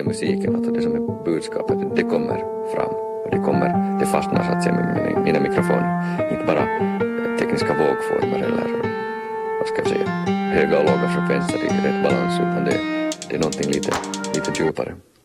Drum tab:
HH |----------------|----------------|----------------|----------------|
CP |----------------|----------------|----------------|----------------|

HH |----------------|----------------|----------------|----------------|
CP |----------------|----------------|----------------|----------------|

HH |xx-xxxxxxxxxxxx-|
CP |--------x-------|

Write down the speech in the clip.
i musiken, alltså det som är budskapet, det kommer fram och det kommer, det fastnar så att säga med mina, mina mikrofoner. Inte bara eh, tekniska vågformer eller vad ska jag säga, höga och låga frekvenser i rätt balans utan det, det är någonting lite, lite djupare.